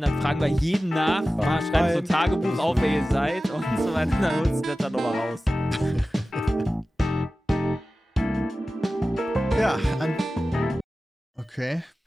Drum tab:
CC |----------------|----------------|---------x--x---|----------------|
HH |xxxxxxxxxxxxx-ox|xxxxx-xxxxxxxxox|x-xxx-xx--------|xxxx-xxxxxxx-xxx|
SD |----o-------ooo-|----o-------ooo-|----o----o--o---|----o-------o---|
BD |o--o------o--o--|o-o-----o-o-----|o--o--o--o--o---|o-------o-o-----|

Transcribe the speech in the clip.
dann fragen wir jeden nach, ja. mal schreiben Nein, so ein Tagebuch auf, wer ihr seid und so weiter, dann holst du das dann nochmal raus. ja, ja an. Okay.